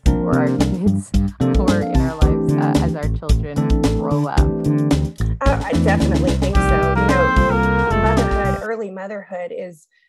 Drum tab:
HH |x-xxxxx-xxxxxxox|x-xxxxx-x-xxx-ox|x-xxxxx---------|x-x-x-o-x-x-x-o-|
SD |---oo-------o--o|----o-------o---|----o---oooooooo|---oo----o-ooo--|
BD |o-------o--o--o-|o-------o--o----|o-------o-------|oo----o------o--|